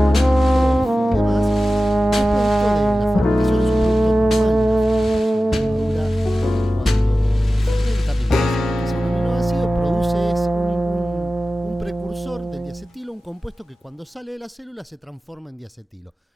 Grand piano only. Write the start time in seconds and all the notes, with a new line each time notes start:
Already playing: C#3 G#3 C4 D#4 F4
1.13 C4 D#4
3.15 F#3 A3
3.20 B3 D#4
3.25 F4
6.25 F#4
6.41 B3 C#4 F4
6.87 A4
7.67 B4
8.30 A#2 A#3 C4 C#4 G#4